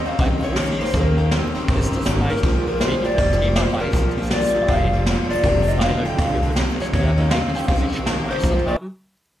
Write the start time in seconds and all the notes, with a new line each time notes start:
0.05 D#3 A#3 C4 C#4 G4 F5, muted upright bass stroke, ride
0.18 A#1 D#3 A#3 C4 C#4 G4 D#5, kick, ride
0.42 D#3 A#3 C4 C#4 G4 C#5, ride
0.56 D#3 A#3 C#4 G4, snare, ride
0.79 D#3 A#3 C#4 G4 C5, muted upright bass stroke, ride
0.94 D#2 D#3 A#3 C#4 G4 A#4, kick, ride
1.17 D#3 A#3 C#4 G4, ride
1.31 D#3 A#3 C4 C#4 G4, snare, ride
1.54 D#3 A#3 C4 C#4 G4, muted upright bass stroke, ride
1.68 G1 D#3 A#3 C4 C#4 G4, kick, ride
1.92 D#3 A#3 C4 C#4 G4, muted upright bass stroke, ride
2.05 G#1 D#3 A#3 C#4 G4, snare, ride
2.29 D#3 A#3 C#4 G4 A#4, muted upright bass stroke, ride
2.43 A#1 A#2 F3 G#3 D4 F4, kick, ride
2.66 A#2 F3 G#3 D4 F4 A#4, ride
2.80 A#2 F3 G3 G#3 D4 F4 C5, snare, ride
3.04 A#2 G3 G#3 D4 F4 D5, muted upright bass stroke, ride
3.18 F1 A#2 F3 G3 G#3 D4 F4, kick, ride
3.41 A#2 G3 G#3 D4 F4, ride
3.56 A#2 F3 G#3 D4 F4 C5, snare, ride
3.79 A#2 F3 G#3 D4 F4 A#4, muted upright bass stroke, ride
3.93 A#1 A#2 F3 G#3 D4 F4, kick, ride
4.17 A#2 F3 G#3 D4 F4, ride
4.30 A#2 F3 G3 G#3 D4 F4 D5, snare, ride
4.54 A#2 G3 G#3 D4 F4, muted upright bass stroke, ride
4.68 F1 A#2 F3 G3 G#3 D4 F4 F5, kick, ride
4.92 A#2 G3 G#3 D4 F4, ride
5.05 A#2 F3 G#3 D4, snare, ride
5.29 A#2 F3 G#3 D4 F4 D5, muted upright bass stroke, ride
5.44 F1 F2 C3 D#3 A3 D#4 F4, kick, ride
5.67 F2 C3 D#3 A3 D#4 F4 D#5, ride
5.80 F2 D3 D#3 A3 F5, snare, ride
6.04 F2 D3 D#3 A3 D#4 F4 G5, muted upright bass stroke, ride
6.18 C2 F2 C3 D3 D#3 A3 D#4 F4 F5, kick, ride
6.42 F2 D3 D#3 A3 D#4 F4, ride
6.55 F2 C3 D#3 A3 D#4 F4, snare, ride
6.79 F2 C3 D#3 A3 D#4 F4 C#5, muted upright bass stroke, ride
6.93 D#2 D#3 A#3 C#4 G4 C#5, kick, ride
7.17 D#3 A#3 C#4 G4 D#5, ride
7.30 D#3 A#3 C4 C#4 G4 F5, snare, ride
7.54 D#3 A#3 C4 C#4 G4 G5, muted upright bass stroke, ride
7.68 A#1 D#3 A#3 C4 C#4 G4 F5, kick, ride
7.92 D#3 A#3 C4 C#4 G4, ride
8.05 D#3 A#3 C#4 G4, snare, ride
8.29 D#3 A#3 C#4 G4 C5, muted upright bass stroke, ride
8.43 A#1 A#2 F3 G#3 D4 F4, kick, ride
8.66 A#2 F3 G#3 D4 F4 D5, muted upright bass stroke, ride